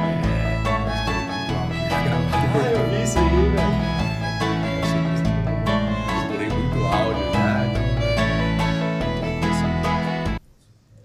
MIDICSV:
0, 0, Header, 1, 6, 480
1, 0, Start_track
1, 0, Key_signature, 3, "major"
1, 0, Tempo, 417537
1, 271, Time_signature, 3, 2, 24, 8
1, 11931, End_track
2, 0, Start_track
2, 0, Title_t, "Fiddle"
2, 0, Program_c, 0, 110
2, 263, Note_on_c, 0, 76, 91
2, 954, Note_off_c, 0, 76, 0
2, 1002, Note_on_c, 0, 80, 101
2, 1230, Note_on_c, 0, 81, 106
2, 1248, Note_off_c, 0, 80, 0
2, 1477, Note_off_c, 0, 81, 0
2, 1484, Note_on_c, 0, 80, 92
2, 1717, Note_on_c, 0, 78, 90
2, 1734, Note_off_c, 0, 80, 0
2, 1956, Note_off_c, 0, 78, 0
2, 1963, Note_on_c, 0, 76, 100
2, 2192, Note_on_c, 0, 74, 86
2, 2209, Note_off_c, 0, 76, 0
2, 2447, Note_on_c, 0, 73, 86
2, 2464, Note_off_c, 0, 74, 0
2, 2674, Note_on_c, 0, 71, 75
2, 2691, Note_off_c, 0, 73, 0
2, 2922, Note_off_c, 0, 71, 0
2, 2929, Note_on_c, 0, 73, 87
2, 3158, Note_on_c, 0, 74, 90
2, 3175, Note_off_c, 0, 73, 0
2, 3888, Note_off_c, 0, 74, 0
2, 4372, Note_on_c, 0, 80, 92
2, 4593, Note_on_c, 0, 81, 106
2, 4611, Note_off_c, 0, 80, 0
2, 4839, Note_off_c, 0, 81, 0
2, 4846, Note_on_c, 0, 80, 91
2, 5080, Note_on_c, 0, 78, 94
2, 5097, Note_off_c, 0, 80, 0
2, 5319, Note_off_c, 0, 78, 0
2, 5325, Note_on_c, 0, 77, 87
2, 5559, Note_on_c, 0, 76, 81
2, 5576, Note_off_c, 0, 77, 0
2, 5923, Note_off_c, 0, 76, 0
2, 6514, Note_on_c, 0, 74, 85
2, 6748, Note_off_c, 0, 74, 0
2, 6759, Note_on_c, 0, 72, 92
2, 6990, Note_on_c, 0, 73, 105
2, 7007, Note_off_c, 0, 72, 0
2, 7244, Note_off_c, 0, 73, 0
2, 7252, Note_on_c, 0, 69, 84
2, 7483, Note_on_c, 0, 71, 96
2, 7501, Note_off_c, 0, 69, 0
2, 7730, Note_off_c, 0, 71, 0
2, 7736, Note_on_c, 0, 72, 94
2, 7971, Note_on_c, 0, 73, 91
2, 7988, Note_off_c, 0, 72, 0
2, 8205, Note_off_c, 0, 73, 0
2, 8212, Note_on_c, 0, 74, 96
2, 8440, Note_on_c, 0, 76, 104
2, 8458, Note_off_c, 0, 74, 0
2, 8689, Note_off_c, 0, 76, 0
2, 8699, Note_on_c, 0, 74, 83
2, 8923, Note_on_c, 0, 73, 96
2, 8941, Note_off_c, 0, 74, 0
2, 9170, Note_off_c, 0, 73, 0
2, 9178, Note_on_c, 0, 74, 111
2, 9402, Note_on_c, 0, 73, 97
2, 9420, Note_off_c, 0, 74, 0
2, 9649, Note_on_c, 0, 71, 98
2, 9667, Note_off_c, 0, 73, 0
2, 9882, Note_on_c, 0, 73, 90
2, 9899, Note_off_c, 0, 71, 0
2, 10135, Note_on_c, 0, 69, 87
2, 10152, Note_off_c, 0, 73, 0
2, 10365, Note_on_c, 0, 71, 100
2, 10382, Note_off_c, 0, 69, 0
2, 10606, Note_off_c, 0, 71, 0
2, 10612, Note_on_c, 0, 69, 91
2, 10837, Note_on_c, 0, 68, 81
2, 10854, Note_off_c, 0, 69, 0
2, 11092, Note_on_c, 0, 66, 81
2, 11109, Note_off_c, 0, 68, 0
2, 11314, Note_on_c, 0, 68, 91
2, 11331, Note_off_c, 0, 66, 0
2, 11565, Note_off_c, 0, 68, 0
2, 11570, Note_on_c, 0, 66, 87
2, 11805, Note_on_c, 0, 64, 81
2, 11822, Note_off_c, 0, 66, 0
2, 11931, Note_off_c, 0, 64, 0
2, 11931, End_track
3, 0, Start_track
3, 0, Title_t, "Mandolin"
3, 0, Program_c, 1, 25
3, 749, Note_on_c, 1, 57, 82
3, 754, Note_on_c, 1, 64, 81
3, 758, Note_on_c, 1, 73, 90
3, 760, Note_on_c, 1, 81, 99
3, 860, Note_off_c, 1, 57, 0
3, 862, Note_off_c, 1, 64, 0
3, 864, Note_off_c, 1, 73, 0
3, 865, Note_off_c, 1, 81, 0
3, 1229, Note_on_c, 1, 57, 88
3, 1232, Note_on_c, 1, 64, 91
3, 1237, Note_on_c, 1, 73, 90
3, 1238, Note_on_c, 1, 81, 91
3, 1340, Note_off_c, 1, 57, 0
3, 1341, Note_off_c, 1, 64, 0
3, 1344, Note_off_c, 1, 73, 0
3, 1344, Note_off_c, 1, 81, 0
3, 2194, Note_on_c, 1, 59, 71
3, 2196, Note_on_c, 1, 64, 82
3, 2200, Note_on_c, 1, 71, 83
3, 2203, Note_on_c, 1, 80, 86
3, 2302, Note_off_c, 1, 59, 0
3, 2304, Note_off_c, 1, 64, 0
3, 2305, Note_off_c, 1, 71, 0
3, 2307, Note_off_c, 1, 80, 0
3, 2671, Note_on_c, 1, 59, 87
3, 2675, Note_on_c, 1, 64, 97
3, 2677, Note_on_c, 1, 71, 100
3, 2679, Note_on_c, 1, 80, 100
3, 2781, Note_off_c, 1, 59, 0
3, 2783, Note_off_c, 1, 64, 0
3, 2784, Note_off_c, 1, 71, 0
3, 2785, Note_off_c, 1, 80, 0
3, 3628, Note_on_c, 1, 59, 86
3, 3633, Note_on_c, 1, 64, 85
3, 3636, Note_on_c, 1, 71, 81
3, 3639, Note_on_c, 1, 80, 98
3, 3740, Note_off_c, 1, 59, 0
3, 3743, Note_off_c, 1, 64, 0
3, 3744, Note_off_c, 1, 71, 0
3, 3745, Note_off_c, 1, 80, 0
3, 4104, Note_on_c, 1, 59, 81
3, 4109, Note_on_c, 1, 64, 98
3, 4113, Note_on_c, 1, 71, 90
3, 4115, Note_on_c, 1, 80, 102
3, 4218, Note_off_c, 1, 59, 0
3, 4221, Note_off_c, 1, 64, 0
3, 4223, Note_off_c, 1, 71, 0
3, 4224, Note_off_c, 1, 80, 0
3, 5061, Note_on_c, 1, 57, 84
3, 5068, Note_on_c, 1, 64, 88
3, 5073, Note_on_c, 1, 73, 88
3, 5073, Note_on_c, 1, 81, 92
3, 5177, Note_off_c, 1, 57, 0
3, 5180, Note_off_c, 1, 64, 0
3, 5183, Note_off_c, 1, 73, 0
3, 5183, Note_off_c, 1, 81, 0
3, 5542, Note_on_c, 1, 57, 79
3, 5548, Note_on_c, 1, 64, 84
3, 5550, Note_on_c, 1, 73, 88
3, 5553, Note_on_c, 1, 81, 90
3, 5657, Note_off_c, 1, 57, 0
3, 5660, Note_off_c, 1, 64, 0
3, 5661, Note_off_c, 1, 73, 0
3, 5663, Note_off_c, 1, 81, 0
3, 6506, Note_on_c, 1, 57, 79
3, 6509, Note_on_c, 1, 64, 87
3, 6513, Note_on_c, 1, 73, 88
3, 6517, Note_on_c, 1, 81, 88
3, 6619, Note_off_c, 1, 57, 0
3, 6621, Note_off_c, 1, 64, 0
3, 6622, Note_off_c, 1, 73, 0
3, 6624, Note_off_c, 1, 81, 0
3, 6992, Note_on_c, 1, 57, 86
3, 6996, Note_on_c, 1, 64, 89
3, 6997, Note_on_c, 1, 73, 101
3, 7002, Note_on_c, 1, 81, 89
3, 7102, Note_off_c, 1, 57, 0
3, 7104, Note_off_c, 1, 64, 0
3, 7105, Note_off_c, 1, 73, 0
3, 7107, Note_off_c, 1, 81, 0
3, 7949, Note_on_c, 1, 59, 94
3, 7954, Note_on_c, 1, 64, 88
3, 7958, Note_on_c, 1, 71, 90
3, 7962, Note_on_c, 1, 80, 97
3, 8060, Note_off_c, 1, 59, 0
3, 8062, Note_off_c, 1, 64, 0
3, 8065, Note_off_c, 1, 71, 0
3, 8067, Note_off_c, 1, 80, 0
3, 8431, Note_on_c, 1, 59, 88
3, 8434, Note_on_c, 1, 64, 84
3, 8438, Note_on_c, 1, 71, 94
3, 8441, Note_on_c, 1, 80, 104
3, 8541, Note_off_c, 1, 59, 0
3, 8542, Note_off_c, 1, 64, 0
3, 8544, Note_off_c, 1, 71, 0
3, 8546, Note_off_c, 1, 80, 0
3, 9392, Note_on_c, 1, 57, 86
3, 9397, Note_on_c, 1, 64, 82
3, 9401, Note_on_c, 1, 73, 96
3, 9403, Note_on_c, 1, 81, 106
3, 9501, Note_off_c, 1, 57, 0
3, 9504, Note_off_c, 1, 64, 0
3, 9506, Note_off_c, 1, 73, 0
3, 9507, Note_off_c, 1, 81, 0
3, 9873, Note_on_c, 1, 57, 89
3, 9876, Note_on_c, 1, 64, 97
3, 9881, Note_on_c, 1, 73, 91
3, 9884, Note_on_c, 1, 81, 101
3, 9982, Note_off_c, 1, 57, 0
3, 9983, Note_off_c, 1, 64, 0
3, 9986, Note_off_c, 1, 73, 0
3, 9987, Note_off_c, 1, 81, 0
3, 10829, Note_on_c, 1, 59, 79
3, 10836, Note_on_c, 1, 64, 91
3, 10837, Note_on_c, 1, 71, 86
3, 10842, Note_on_c, 1, 80, 86
3, 10940, Note_off_c, 1, 59, 0
3, 10943, Note_off_c, 1, 64, 0
3, 10943, Note_off_c, 1, 71, 0
3, 10946, Note_off_c, 1, 80, 0
3, 11311, Note_on_c, 1, 59, 93
3, 11315, Note_on_c, 1, 64, 95
3, 11318, Note_on_c, 1, 71, 97
3, 11323, Note_on_c, 1, 80, 94
3, 11420, Note_off_c, 1, 59, 0
3, 11422, Note_off_c, 1, 64, 0
3, 11424, Note_off_c, 1, 71, 0
3, 11426, Note_off_c, 1, 80, 0
3, 11931, End_track
4, 0, Start_track
4, 0, Title_t, "Five-string banjo"
4, 0, Program_c, 2, 105
4, 0, Note_on_c, 2, 59, 63
4, 0, Note_on_c, 2, 64, 58
4, 37, Note_off_c, 2, 64, 0
4, 37, Note_on_c, 2, 64, 65
4, 257, Note_off_c, 2, 64, 0
4, 262, Note_on_c, 2, 61, 59
4, 270, Note_off_c, 2, 59, 0
4, 519, Note_on_c, 2, 64, 58
4, 730, Note_off_c, 2, 61, 0
4, 743, Note_on_c, 2, 61, 53
4, 1001, Note_on_c, 2, 57, 70
4, 1230, Note_off_c, 2, 64, 0
4, 1235, Note_on_c, 2, 64, 63
4, 1430, Note_off_c, 2, 61, 0
4, 1486, Note_on_c, 2, 69, 66
4, 1666, Note_off_c, 2, 57, 0
4, 1709, Note_off_c, 2, 64, 0
4, 1709, Note_on_c, 2, 64, 54
4, 1714, Note_off_c, 2, 69, 0
4, 1964, Note_off_c, 2, 64, 0
4, 1964, Note_on_c, 2, 64, 53
4, 2190, Note_off_c, 2, 64, 0
4, 2190, Note_on_c, 2, 64, 54
4, 2443, Note_on_c, 2, 59, 71
4, 2674, Note_off_c, 2, 64, 0
4, 2674, Note_on_c, 2, 64, 62
4, 2916, Note_off_c, 2, 64, 0
4, 2921, Note_on_c, 2, 64, 64
4, 3107, Note_off_c, 2, 59, 0
4, 3155, Note_off_c, 2, 64, 0
4, 3155, Note_on_c, 2, 64, 63
4, 3403, Note_off_c, 2, 64, 0
4, 3403, Note_on_c, 2, 64, 55
4, 3630, Note_off_c, 2, 64, 0
4, 3630, Note_on_c, 2, 64, 56
4, 3877, Note_on_c, 2, 59, 70
4, 4112, Note_off_c, 2, 64, 0
4, 4112, Note_on_c, 2, 64, 65
4, 4357, Note_off_c, 2, 64, 0
4, 4361, Note_on_c, 2, 64, 65
4, 4545, Note_off_c, 2, 59, 0
4, 4589, Note_on_c, 2, 61, 61
4, 4839, Note_off_c, 2, 64, 0
4, 4843, Note_on_c, 2, 64, 57
4, 5068, Note_on_c, 2, 57, 59
4, 5273, Note_off_c, 2, 61, 0
4, 5327, Note_on_c, 2, 61, 57
4, 5508, Note_off_c, 2, 64, 0
4, 5549, Note_on_c, 2, 64, 66
4, 5753, Note_off_c, 2, 57, 0
4, 5805, Note_on_c, 2, 57, 63
4, 5989, Note_off_c, 2, 61, 0
4, 6017, Note_off_c, 2, 57, 0
4, 6031, Note_on_c, 2, 57, 64
4, 6032, Note_off_c, 2, 64, 0
4, 6286, Note_on_c, 2, 64, 57
4, 6501, Note_off_c, 2, 57, 0
4, 6515, Note_on_c, 2, 57, 54
4, 6758, Note_on_c, 2, 61, 63
4, 6990, Note_on_c, 2, 69, 63
4, 7196, Note_off_c, 2, 57, 0
4, 7242, Note_on_c, 2, 57, 64
4, 7424, Note_off_c, 2, 61, 0
4, 7472, Note_off_c, 2, 57, 0
4, 7472, Note_off_c, 2, 69, 0
4, 7476, Note_on_c, 2, 59, 69
4, 7721, Note_off_c, 2, 64, 0
4, 7725, Note_on_c, 2, 64, 53
4, 7955, Note_off_c, 2, 64, 0
4, 7955, Note_on_c, 2, 64, 59
4, 8156, Note_off_c, 2, 59, 0
4, 8207, Note_on_c, 2, 59, 74
4, 8436, Note_off_c, 2, 64, 0
4, 8436, Note_on_c, 2, 64, 71
4, 8690, Note_off_c, 2, 64, 0
4, 8690, Note_on_c, 2, 64, 67
4, 8869, Note_off_c, 2, 59, 0
4, 8911, Note_off_c, 2, 64, 0
4, 8911, Note_on_c, 2, 64, 61
4, 9161, Note_on_c, 2, 61, 61
4, 9393, Note_on_c, 2, 57, 55
4, 9638, Note_off_c, 2, 64, 0
4, 9643, Note_on_c, 2, 64, 58
4, 9826, Note_off_c, 2, 61, 0
4, 9859, Note_off_c, 2, 57, 0
4, 9873, Note_on_c, 2, 57, 68
4, 10125, Note_on_c, 2, 52, 64
4, 10350, Note_off_c, 2, 64, 0
4, 10353, Note_off_c, 2, 57, 0
4, 10354, Note_on_c, 2, 64, 63
4, 10603, Note_off_c, 2, 64, 0
4, 10603, Note_on_c, 2, 64, 63
4, 10832, Note_on_c, 2, 59, 58
4, 11083, Note_off_c, 2, 64, 0
4, 11083, Note_on_c, 2, 64, 64
4, 11300, Note_off_c, 2, 59, 0
4, 11313, Note_on_c, 2, 59, 68
4, 11563, Note_off_c, 2, 52, 0
4, 11568, Note_on_c, 2, 52, 64
4, 11792, Note_off_c, 2, 64, 0
4, 11793, Note_off_c, 2, 59, 0
4, 11797, Note_on_c, 2, 64, 57
4, 11931, Note_off_c, 2, 52, 0
4, 11931, Note_off_c, 2, 64, 0
4, 11931, End_track
5, 0, Start_track
5, 0, Title_t, "Steel-string acoustic guitar"
5, 0, Program_c, 3, 25
5, 0, Note_on_c, 3, 52, 80
5, 0, Note_on_c, 3, 56, 83
5, 0, Note_on_c, 3, 59, 88
5, 0, Note_on_c, 3, 64, 81
5, 242, Note_off_c, 3, 52, 0
5, 248, Note_off_c, 3, 56, 0
5, 252, Note_off_c, 3, 59, 0
5, 256, Note_off_c, 3, 64, 0
5, 270, Note_on_c, 3, 45, 87
5, 746, Note_on_c, 3, 44, 89
5, 1186, Note_off_c, 3, 45, 0
5, 1207, Note_off_c, 3, 44, 0
5, 1232, Note_on_c, 3, 42, 91
5, 1690, Note_off_c, 3, 42, 0
5, 1711, Note_on_c, 3, 40, 89
5, 2183, Note_on_c, 3, 52, 97
5, 2193, Note_on_c, 3, 56, 101
5, 2203, Note_on_c, 3, 59, 92
5, 2212, Note_on_c, 3, 64, 110
5, 2426, Note_off_c, 3, 64, 0
5, 2430, Note_off_c, 3, 52, 0
5, 2435, Note_off_c, 3, 56, 0
5, 2440, Note_off_c, 3, 59, 0
5, 2440, Note_on_c, 3, 64, 55
5, 2467, Note_on_c, 3, 59, 48
5, 2627, Note_off_c, 3, 40, 0
5, 2662, Note_off_c, 3, 64, 0
5, 2671, Note_on_c, 3, 52, 74
5, 2676, Note_off_c, 3, 59, 0
5, 2680, Note_on_c, 3, 56, 82
5, 2689, Note_on_c, 3, 59, 87
5, 2693, Note_on_c, 3, 64, 80
5, 2911, Note_off_c, 3, 64, 0
5, 2914, Note_off_c, 3, 52, 0
5, 2919, Note_off_c, 3, 56, 0
5, 2923, Note_off_c, 3, 59, 0
5, 2924, Note_on_c, 3, 64, 59
5, 2954, Note_on_c, 3, 59, 51
5, 3144, Note_off_c, 3, 64, 0
5, 3159, Note_off_c, 3, 59, 0
5, 3159, Note_on_c, 3, 47, 87
5, 3636, Note_on_c, 3, 52, 84
5, 3645, Note_on_c, 3, 56, 86
5, 3653, Note_on_c, 3, 59, 102
5, 3660, Note_on_c, 3, 64, 97
5, 4072, Note_off_c, 3, 47, 0
5, 4093, Note_off_c, 3, 52, 0
5, 4097, Note_off_c, 3, 56, 0
5, 4101, Note_off_c, 3, 59, 0
5, 4105, Note_off_c, 3, 64, 0
5, 4109, Note_on_c, 3, 52, 84
5, 4120, Note_on_c, 3, 56, 76
5, 4128, Note_on_c, 3, 59, 92
5, 4136, Note_on_c, 3, 64, 93
5, 4569, Note_off_c, 3, 52, 0
5, 4575, Note_off_c, 3, 56, 0
5, 4579, Note_off_c, 3, 59, 0
5, 4583, Note_off_c, 3, 64, 0
5, 4592, Note_on_c, 3, 45, 89
5, 5059, Note_on_c, 3, 52, 89
5, 5074, Note_on_c, 3, 57, 103
5, 5082, Note_on_c, 3, 61, 92
5, 5088, Note_on_c, 3, 64, 96
5, 5307, Note_off_c, 3, 64, 0
5, 5309, Note_off_c, 3, 52, 0
5, 5316, Note_off_c, 3, 57, 0
5, 5320, Note_off_c, 3, 61, 0
5, 5321, Note_on_c, 3, 64, 60
5, 5345, Note_on_c, 3, 61, 50
5, 5508, Note_off_c, 3, 45, 0
5, 5543, Note_off_c, 3, 64, 0
5, 5549, Note_on_c, 3, 52, 77
5, 5555, Note_off_c, 3, 61, 0
5, 5561, Note_on_c, 3, 57, 80
5, 5566, Note_on_c, 3, 61, 91
5, 5575, Note_on_c, 3, 64, 86
5, 6009, Note_off_c, 3, 52, 0
5, 6015, Note_off_c, 3, 57, 0
5, 6018, Note_off_c, 3, 61, 0
5, 6022, Note_off_c, 3, 64, 0
5, 6033, Note_on_c, 3, 45, 89
5, 6513, Note_on_c, 3, 56, 95
5, 6948, Note_off_c, 3, 45, 0
5, 6971, Note_off_c, 3, 56, 0
5, 7001, Note_on_c, 3, 42, 91
5, 7455, Note_off_c, 3, 42, 0
5, 7474, Note_on_c, 3, 40, 91
5, 7953, Note_off_c, 3, 40, 0
5, 7958, Note_on_c, 3, 42, 88
5, 8413, Note_off_c, 3, 42, 0
5, 8429, Note_on_c, 3, 44, 94
5, 8888, Note_off_c, 3, 44, 0
5, 8913, Note_on_c, 3, 45, 82
5, 9389, Note_on_c, 3, 52, 92
5, 9397, Note_on_c, 3, 57, 97
5, 9408, Note_on_c, 3, 61, 96
5, 9417, Note_on_c, 3, 64, 101
5, 9827, Note_off_c, 3, 45, 0
5, 9848, Note_off_c, 3, 52, 0
5, 9852, Note_off_c, 3, 57, 0
5, 9858, Note_off_c, 3, 61, 0
5, 9862, Note_off_c, 3, 64, 0
5, 9872, Note_on_c, 3, 52, 88
5, 9877, Note_on_c, 3, 57, 80
5, 9888, Note_on_c, 3, 61, 92
5, 9897, Note_on_c, 3, 64, 98
5, 10329, Note_off_c, 3, 52, 0
5, 10332, Note_off_c, 3, 57, 0
5, 10337, Note_off_c, 3, 61, 0
5, 10342, Note_off_c, 3, 64, 0
5, 10358, Note_on_c, 3, 40, 82
5, 10826, Note_on_c, 3, 52, 83
5, 10835, Note_on_c, 3, 56, 96
5, 10841, Note_on_c, 3, 59, 98
5, 10851, Note_on_c, 3, 64, 96
5, 11269, Note_off_c, 3, 40, 0
5, 11286, Note_off_c, 3, 52, 0
5, 11291, Note_off_c, 3, 56, 0
5, 11294, Note_off_c, 3, 59, 0
5, 11299, Note_off_c, 3, 64, 0
5, 11303, Note_on_c, 3, 52, 89
5, 11315, Note_on_c, 3, 56, 83
5, 11320, Note_on_c, 3, 59, 92
5, 11330, Note_on_c, 3, 64, 91
5, 11765, Note_off_c, 3, 52, 0
5, 11771, Note_off_c, 3, 56, 0
5, 11773, Note_off_c, 3, 59, 0
5, 11778, Note_off_c, 3, 64, 0
5, 11789, Note_on_c, 3, 45, 85
5, 11931, Note_off_c, 3, 45, 0
5, 11931, End_track
6, 0, Start_track
6, 0, Title_t, "Upright bass"
6, 0, Program_c, 4, 32
6, 266, Note_on_c, 4, 33, 88
6, 1363, Note_off_c, 4, 33, 0
6, 1709, Note_on_c, 4, 28, 86
6, 2805, Note_off_c, 4, 28, 0
6, 3147, Note_on_c, 4, 35, 74
6, 3515, Note_off_c, 4, 35, 0
6, 3627, Note_on_c, 4, 37, 83
6, 4039, Note_off_c, 4, 37, 0
6, 4106, Note_on_c, 4, 35, 84
6, 4518, Note_off_c, 4, 35, 0
6, 4581, Note_on_c, 4, 33, 91
6, 5680, Note_off_c, 4, 33, 0
6, 6030, Note_on_c, 4, 33, 83
6, 7125, Note_off_c, 4, 33, 0
6, 7467, Note_on_c, 4, 28, 84
6, 7834, Note_off_c, 4, 28, 0
6, 7949, Note_on_c, 4, 37, 76
6, 8359, Note_off_c, 4, 37, 0
6, 8425, Note_on_c, 4, 35, 83
6, 8836, Note_off_c, 4, 35, 0
6, 8907, Note_on_c, 4, 33, 93
6, 10002, Note_off_c, 4, 33, 0
6, 10349, Note_on_c, 4, 28, 88
6, 11444, Note_off_c, 4, 28, 0
6, 11790, Note_on_c, 4, 33, 86
6, 11931, Note_off_c, 4, 33, 0
6, 11931, End_track
0, 0, End_of_file